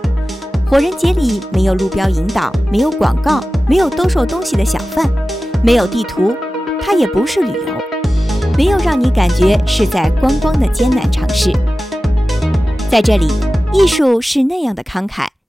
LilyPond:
<<
  \new Staff \with { instrumentName = "Synth arpeggio sound" } { \time 4/4 \key gis \minor \tempo 4 = 120 ais'16 dis'16 g16 dis'16 g16 g'16 ais'16 dis'16 ais'16 dis'16 g16 dis'16 g16 g'16 ais'16 dis'16 | ais'16 dis'16 g16 dis'16 g16 g'16 ais'16 dis'16 ais'16 dis'16 g16 dis'16 g16 g'16 ais'16 dis'16 | ais'16 dis'16 g16 dis'16 ais'16 dis'16 g16 dis'16 ais'16 dis'16 g16 dis'16 ais'16 dis'16 g16 dis'16 | ais'16 dis'16 ais'16 dis'16 ais'16 dis'16 ais'16 dis'16 ais'16 dis'16 ais'16 dis'16 ais'16 dis'16 ais'16 dis'16 |
<gis gis'>16 <dis' dis''>16 <gis gis'>16 <gis' gis''>16 <b' b''>16 <dis' dis''>16 <gis gis'>16 <dis' dis''>16 <gis gis'>16 <gis' gis''>16 <b' b''>16 <dis' dis''>16 <gis gis'>16 <dis' dis''>16 <gis gis'>16 <gis' gis''>16 | <b' b''>16 <dis' dis''>16 <gis gis'>16 <dis' dis''>16 <gis gis'>16 <gis' gis''>16 <b' b''>16 <dis' dis''>16 <gis gis'>16 <dis' dis''>16 <gis gis'>16 <gis' gis''>16 <b' b''>16 <dis' dis''>16 <gis gis'>16 <dis' dis''>16 | <gis gis'>16 <gis' gis''>16 <b' b''>16 <dis' dis''>16 <gis gis'>16 <dis' dis''>16 <gis gis'>16 <gis' gis''>16 <b' b''>16 <dis' dis''>16 <gis gis'>16 <dis' dis''>16 <gis gis'>16 <gis' gis''>16 <b' b''>16 <dis' dis''>16 | }
  \new Staff \with { instrumentName = "Detuned saw bass" } { \clef bass \time 4/4 \key gis \minor r1 | r1 | r1 | r1 |
gis,,8. dis,8. gis,,16 r8 gis,,8. gis,,8. r16 | dis,,8. dis,,8. gis,,16 r8 b,,8. gis,,16 r8. | gis,,8. dis,8. gis,,16 r8 gis,,8. gis,,8. r16 | }
  \new DrumStaff \with { instrumentName = "Drums" } \drummode { \time 4/4 <hh bd>8 hho16 hh16 <hh bd>8 hho16 hh16 <hh bd>8 hho16 hh16 <hh bd>8 hho16 hh16 | <hh bd>8 hho16 hh16 <hh bd>8 hho16 hh16 <hh bd>8 hho16 hh16 <hh bd>8 hho16 hh16 | <hh bd>8 hho16 hh16 <hh bd>8 hho16 hh16 <hh bd>8 hho16 hh16 <hh bd>8 hho16 hh16 | r4 r4 r4 r4 |
<cymc hh bd>8 hho16 hh16 <hh bd>8 hho16 hh16 <hh bd>8 hho16 hh16 <hh bd>8 hho16 hh16 | <hh bd>8 hho16 hh16 <hh bd>8 hho16 hh16 <hh bd>8 hho16 hh16 <hh bd>8 hho16 hh16 | <hh bd>8 hho16 hh16 <hh bd>8 hho16 hh16 <hh bd>8 hho16 hh16 <hh bd>8 hho16 hh16 | }
>>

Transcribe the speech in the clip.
火人节里没有路标引导，没有广告，没有兜售东西的小贩，没有地图，它也不是旅游，没有让你感觉是在观光的艰难尝试。在这里，艺术是那样的慷慨，